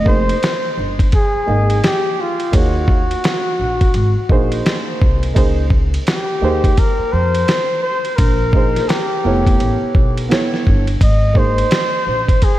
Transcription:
Already playing: F1
0.04 A#3 D#4 G#4 C5, kick
0.29 ride
0.43 snare, hi-hat pedal, ride
0.77 G1
0.99 kick, ride
1.12 G#4, kick, ride
1.35 muted upright bass stroke
1.46 G#1 A#3 D#4 G#4 D#5
1.70 ride
1.84 G4, snare, hi-hat pedal, ride
2.21 F4
2.40 ride
2.52 D#2 A#3 D#4 G#4 C#5, kick, ride
2.56 F#4
2.88 kick
3.11 ride
3.24 snare, hi-hat pedal, ride
3.59 A#1
3.81 kick, ride
3.94 G#1, ride
4.16 muted upright bass stroke
4.29 A#1 A#3 D#4 G#4 C5, kick
4.52 ride
4.66 snare, hi-hat pedal, ride
5.02 C2, kick
5.23 ride
5.34 C#2 A#3 D#4 G#4 C5, kick, ride
5.70 kick
5.94 ride
6.07 G4, snare, hi-hat pedal, ride
6.41 D#2 A#3 D#4 G#4 C5
6.64 kick, ride
6.77 A#4, kick, ride
6.99 muted upright bass stroke
7.13 F2 C5
7.35 ride
7.48 snare, hi-hat pedal, ride
7.83 C5
8.05 ride
8.17 A#1 A#4, kick, ride
8.53 A#3 D#4 G#4 C5, kick
8.76 snare, ride
8.89 G4, snare, hi-hat pedal, ride
9.24 F1 B3 E4 A4 C#5
9.47 kick, ride
9.60 A1, ride
9.95 B1, kick
10.18 ride
10.29 B3 E4 A4 C#5, snare, hi-hat pedal, ride
10.54 snare
10.67 G1, kick
10.87 ride
11.01 G#1 D#5, kick, ride
11.34 A#3 D#4 G#4 C5, kick
11.38 C5
11.58 ride
11.71 snare, hi-hat pedal, ride
12.07 A#1
12.28 kick, ride
12.42 G#4, kick, ride

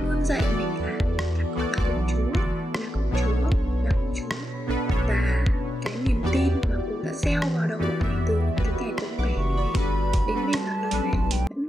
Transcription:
Already playing: F3 C4 D4 G4 A4 B4 D#5
0.01 F1
0.39 E1 E3 B3 F#4 A4 D5, kick
0.79 E2
1.00 E2, kick
1.19 cross-stick
1.55 D2 E3 B3 F#4 A4 D5
1.77 D2 E3 B3 F#4 A4 D5, kick
1.96 B1
2.33 G1 E3 B3 F#4 A4 D5, kick
2.74 cross-stick
2.95 A1
3.11 B1 B2 B3 D4 A4 C#5
3.52 kick
3.91 kick
4.12 B1
4.31 cross-stick
4.67 B1 B2 B3 D4 A4 B4
4.88 B1 B2 B3 C#4 A4 C#5, kick
4.96 D4
5.46 kick
5.86 cross-stick
6.06 A1, kick
6.23 E2 E3 B3 F#4 G4 D5
6.63 E2, kick
7.03 E3
7.23 E3, kick
7.42 cross-stick
7.79 F#2 E3 B3 F#4 G4 D5
8.00 F#2 E3 B3 F#4 G4 E5, kick
8.19 E2
8.56 D2 E3 B3 F#4 G4 B4, kick
8.97 D5 B5, cross-stick
9.18 B1 F#5 D6
9.36 F#1 C#6
9.57 D5 B5
9.74 G1 G3 D4 F#4 A4 B4 B5, kick, closed hi-hat
10.13 kick, closed hi-hat
10.34 G3 D4 F#4 A4 B4
10.53 A5, cross-stick, closed hi-hat
10.91 B1 F#3 G3 D4 A4 B4, closed hi-hat
11.13 B1, kick
11.31 G5, closed hi-hat

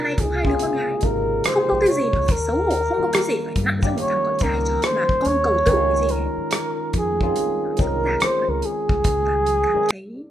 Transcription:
Already playing: C3 C#3 G#3 A#3 F4 A#4
0.18 C#2 G#4, kick, closed hi-hat
0.44 C#3 G#3 A#3 C4 F4 G#4, kick
0.59 closed hi-hat
1.01 G#1 C3 C#3 G#3 A#3 D#4 A#4, kick, closed hi-hat
1.44 C5, cross-stick, closed hi-hat
1.72 A#1
1.86 C#5, closed hi-hat
2.13 C#2, kick
2.28 D#2 A#4, kick, closed hi-hat
2.71 closed hi-hat
2.97 D#3 G3 A#3 C#4 F4, muted fingered electric bass stroke
3.13 cross-stick, closed hi-hat
3.56 G2, kick, closed hi-hat
3.82 D#3 G3 A#3 C#4 G4, kick
3.98 C#5, closed hi-hat
4.39 C#2 D#3 G3 A#3 C#4, kick, closed hi-hat
4.43 D#4 A#4
4.82 C5, cross-stick, closed hi-hat
5.09 kick
5.25 D#2 C#5, closed hi-hat
5.66 C#2 D#3 G#3 C#4 D#4 E4, kick, closed hi-hat
5.76 F4
6.09 A#4, closed hi-hat
6.38 muted fingered electric bass stroke
6.51 cross-stick, closed hi-hat
6.93 F2 G#4, kick, closed hi-hat
7.20 D#3 G#3 C4 C#4 F4 G#4, kick
7.36 closed hi-hat
7.77 C2 D#3 G#3 C4 C#4 G#4, kick, closed hi-hat
7.81 A#4
8.20 C5, muted fingered electric bass stroke, cross-stick, closed hi-hat
8.48 C#2 A#4
8.62 G#4, closed hi-hat
8.89 C2, kick
9.04 C#2, kick, closed hi-hat
9.46 closed hi-hat
9.74 D#3 G#3 C4 C#4 D#4, muted fingered electric bass stroke

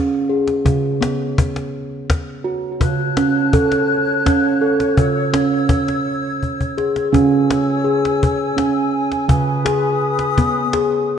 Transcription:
Already playing: C#3 C#4
0.29 G#4
0.47 cajon slap
0.65 C#3, cajon bass
0.84 cajon slap
1.01 B3, cajon slap
1.38 cajon bass
1.56 cajon slap
2.10 cajon bass, cajon slap
2.44 F#4
2.80 C#3 C#5 A5 F#6, cajon bass
2.99 cajon slap
3.17 C#4, cajon slap
3.53 A4, cajon bass
3.72 cajon slap
4.25 C#4, cajon bass, cajon slap
4.62 A4
4.80 cajon slap
4.97 C#3 E6 G#6, cajon bass
5.16 cajon slap
5.33 C#4, cajon slap
5.51 cajon slap
5.69 cajon bass
5.88 cajon slap
6.06 cajon slap
6.43 cajon bass
6.60 cajon bass
6.77 G#4, cajon slap
6.96 cajon slap
7.11 C#3 C#4 C#5 G#5 E6, cajon bass
7.50 cajon slap
7.84 G#4, cajon slap
8.05 cajon slap
8.23 cajon bass
8.57 C#4, cajon slap
9.12 cajon slap
9.29 C#3 B4 D#6, cajon bass
9.65 G#4, cajon slap
10.02 cajon slap
10.19 cajon slap
10.38 B3, cajon bass
10.73 G#4, cajon slap

